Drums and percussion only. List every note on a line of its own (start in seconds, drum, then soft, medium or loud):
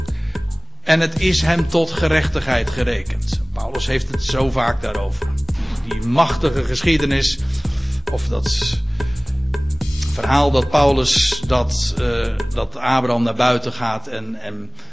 0.08 kick loud
0.08 shaker medium
0.35 kick loud
0.35 cross-stick medium
0.35 shaker medium
0.51 shaker medium
1.16 kick loud
1.16 crash loud
1.16 shaker medium
1.43 shaker medium
1.59 cross-stick loud
1.59 shaker medium
1.70 shaker medium
1.97 cross-stick medium
1.97 shaker medium
2.13 cross-stick medium
2.13 shaker medium
2.24 kick loud
2.24 shaker medium
2.51 kick loud
2.51 shaker medium
2.67 cross-stick medium
2.67 shaker medium
2.78 kick medium
2.78 shaker medium
3.06 shaker medium
3.22 shaker medium
3.33 kick loud
3.33 shaker medium
3.60 shaker medium
3.75 cross-stick loud
3.75 shaker medium
3.86 shaker medium
4.13 kick loud
4.13 cross-stick medium
4.13 shaker medium
4.29 cross-stick medium
4.29 mid tom medium
4.29 shaker medium
4.40 kick loud
4.40 shaker medium
4.68 kick loud
4.68 cross-stick medium
4.68 shaker medium
4.83 shaker medium
4.95 cross-stick loud
4.95 shaker medium
5.22 cross-stick medium
5.22 shaker soft
5.38 shaker medium
5.49 kick loud
5.49 shaker medium
5.76 shaker medium
5.91 cross-stick loud
5.91 shaker medium
6.02 shaker medium
6.29 cross-stick medium
6.29 shaker medium
6.45 cross-stick medium
6.45 mid tom loud
6.45 shaker medium
6.56 kick loud
6.56 shaker medium
6.84 kick loud
6.84 shaker medium
6.99 cross-stick loud
6.99 shaker medium
7.11 kick medium
7.11 shaker medium
7.38 shaker medium
7.54 shaker medium
7.65 kick loud
7.65 shaker medium
7.92 shaker medium
8.07 cross-stick loud
8.07 shaker medium
8.19 shaker medium
8.45 kick loud
8.45 cross-stick medium
8.45 shaker medium
8.61 cross-stick medium
8.61 mid tom loud
8.61 shaker medium
8.73 kick loud
8.73 shaker medium
9.00 kick loud
9.00 cross-stick medium
9.00 mid tom loud
9.00 shaker medium
9.16 shaker medium
9.27 shaker medium
9.54 cross-stick medium
9.54 shaker medium
9.70 shaker medium
9.81 kick loud
9.81 crash loud
9.81 shaker medium
10.08 shaker medium
10.23 cross-stick loud
10.23 shaker medium
10.35 shaker medium
10.62 cross-stick medium
10.62 shaker medium
10.77 cross-stick medium
10.77 mid tom medium
10.77 shaker medium
10.89 kick loud
10.89 shaker medium
11.16 kick loud
11.16 shaker medium
11.32 cross-stick loud
11.32 shaker medium
11.43 kick medium
11.43 shaker medium
11.71 shaker medium
11.87 shaker medium
11.97 kick loud
11.97 shaker medium
12.24 shaker medium
12.40 cross-stick loud
12.40 shaker medium
12.51 shaker medium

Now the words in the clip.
En het is hem tot gerechtigheid gerekend. Paulus heeft het zo vaak daarover. Die machtige geschiedenis, of dat verhaal dat Paulus, dat, uh, dat Abraham naar buiten gaat en, en,